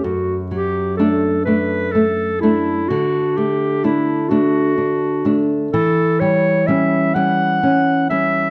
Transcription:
<<
  \new Staff \with { instrumentName = "Clarinet" } { \time 6/8 \key d \major \tempo 4. = 42 fis'8 g'8 a'8 b'8 a'8 e'8 | fis'8 g'8 e'8 fis'4 r8 | a'8 cis''8 e''8 fis''4 e''8 | }
  \new Staff \with { instrumentName = "Nylon-string guitar" } { \time 6/8 \key d \major fis,8 fis8 <a d'>8 <a d'>8 a8 <a d'>8 | d8 a8 <a d'>8 <a d'>8 d'8 <a d'>8 | e8 g8 <g cis'>8 <g cis'>8 cis'8 <g cis'>8 | }
>>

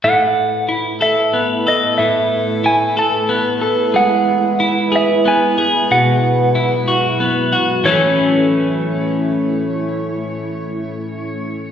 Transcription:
<<
  \new Staff \with { instrumentName = "Electric slide guitar" } { \time 6/8 \key a \major \tempo 4. = 61 fis''4 r8 e''4 dis''8 | e''4 gis''8 a''4 r8 | fis''4. e''8 gis''4 | fis''2 r4 |
cis''2.~ | cis''2. | }
  \new Staff \with { instrumentName = "Clean electric guitar" } { \time 6/8 \key a \major a,4 e'8 a'8 b8 a'8 | a,4 e'8 a'8 b8 a'8 | gis4 e'8 gis'8 b8 gis'8 | b,4 e'8 fis'8 b8 fis'8 |
<a, e a cis' a'>2.~ | <a, e a cis' a'>2. | }
  \new Staff \with { instrumentName = "Ambient pad" } { \time 6/8 \key a \major << { <e' b'>2.~ | <e' b'>2.~ | <e' b'>2.~ | <e' b'>2. |
<a e' cis''>2.~ | <a e' cis''>2. | } \\ { a2.~ | a2. | gis2. | fis2. |
r2. | r2. | } >> }
>>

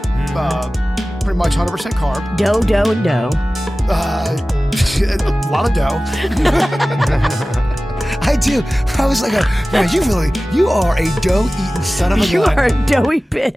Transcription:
<<
  \new Staff \with { instrumentName = "Synth bell" } { \time 4/4 \key fis \minor \tempo 4 = 128 r1 | r1 | r1 | r1 |
r1 | r1 | a''1 | }
  \new Staff \with { instrumentName = "Guzheng" } { \time 4/4 \key fis \minor <a a'>8 <gis' gis''>4 <fis' fis''>4. <a a'>4 | <a a'>8 <gis' gis''>4 <a a'>8 <b b'>8 <a a'>8 <fis' fis''>8 <a a'>8 | <gis' gis''>8 <fis' fis''>4 <e' e''>4. <gis' gis''>4 | <gis' gis''>8 <fis' fis''>4 <gis' gis''>8 <cis' cis''>8 <a a'>8 <gis' gis''>8 <b b'>8 |
<a a'>8 <gis' gis''>4 <fis' fis''>4. <a a'>4 | <a a'>8 <gis' gis''>4 <a a'>8 <b b'>8 <a a'>8 <fis' fis''>8 <a a'>8 | <a a'>8 <gis' gis''>4 <fis' fis''>4. <a a'>4 | }
  \new Staff \with { instrumentName = "Accordion" } { \clef bass \time 4/4 \key fis \minor << { <d a fis'>1~ | <d a fis'>1 | <cis e e'>1~ | <cis e e'>1 |
<d fis fis'>1~ | <d fis fis'>1 | <cis fis fis'>1 | } \\ { b1 | cis'1 | gis1~ | gis1 |
a1 | gis1 | a1 | } >> }
  \new Staff \with { instrumentName = "String section" } { \clef bass \time 4/4 \key fis \minor r1 | r1 | r1 | r1 |
r1 | r1 | <cis, a, fis>8 r2. r8 | }
  \new Staff \with { instrumentName = "808-style bass" } { \clef bass \time 4/4 \key fis \minor b,,4. b,,4 b,,8 fis,8 r8 | b,,4 fis,16 b,,16 fis,8. b,8. b,,4 | cis,4 cis16 cis,16 cis8 r8 cis,8 cis8. e,16 | cis,4. cis4. gis,8 r8 |
d,,4. d,,4 d,,8 a,,8 r8 | d,,4 a,,16 d,,16 a,,8. d,8. d,,4 | fis,,4 fis,16 fis,,16 fis,8 r8 fis,,8 fis,8. a,,16 | }
  \new DrumStaff \with { instrumentName = "Drums" } \drummode { \time 4/4 <hh bd>8 hh8 <hh ss>16 hh16 <hh bd>8 <hh sn>8 <hh bd>8 <hh bd>8 hh16 ss16 | <hh bd>8 hh8 \tuplet 3/2 { hh16 hh16 hh16 <hh bd>16 r16 r16 } <hh sn>4 <hh bd>8 hho16 ss16 | <hh bd>8 hh8 <hh ss>16 hh16 <hh bd>8 <hh sn>8 <hh bd>8 <hh bd>8 hh16 ss16 | <hh bd>8 hh8 <hh ss>8 <hh bd>8 <hh sn>4 <hh bd>8 hho16 ss16 |
<hh bd>8 hh8 <hh ss>16 hh16 <hh bd>8 <hh sn>8 <hh bd>8 <hh bd>8 hh16 ss16 | <hh bd>8 hh8 \tuplet 3/2 { hh16 hh16 hh16 <hh bd>16 r16 r16 } <hh sn>4 <hh bd>8 hho16 ss16 | <cymc hh bd>8 hh8 <hh ss>16 hh16 <hh bd>8 <hh sn>8 <hh bd>8 <hh bd>8 hh16 ss16 | }
>>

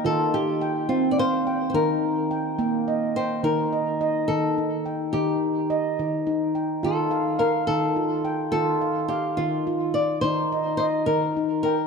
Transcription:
<<
  \new Staff \with { instrumentName = "Nylon-string guitar" } { \time 6/8 \key ees \lydian \tempo 4. = 71 a'8 g'4 f'16. d''32 c''8.~ c''32 c''32 | bes'2~ bes'8 c''8 | bes'4. a'4. | g'2~ g'8 r8 |
a'4 bes'8 a'4. | a'4 g'8 f'4 d''8 | c''4 c''8 bes'4 bes'8 | }
  \new Staff \with { instrumentName = "Handpan" } { \time 6/8 \key ees \lydian << { g''8 r4 g''4 g''8~ | g''8 r4 g''4 g''8~ | g''8 ees''4. r8 g''8~ | g''4 r4. g''8~ |
g''8 f''4. r8 g''8~ | g''8 f''4. r4 | r8 ees''4. r8 g''8 | } \\ { f'4 g''4 f''4 | ees'4 g''4 ees''4 | ees'4 ees''4 ees'4 | ees'4 ees''4 ees'4 |
f'4 f''4 f'4 | f'4 f''4 f'4 | ees'4 ees''4 ees'4 | } >> }
  \new Staff \with { instrumentName = "Handpan" } { \clef bass \time 6/8 \key ees \lydian ees4. c'4. | ees4. bes4. | ees4. ees4. | ees4. ees4. |
ees4. ees4. | ees4. ees4. | ees4. ees4. | }
>>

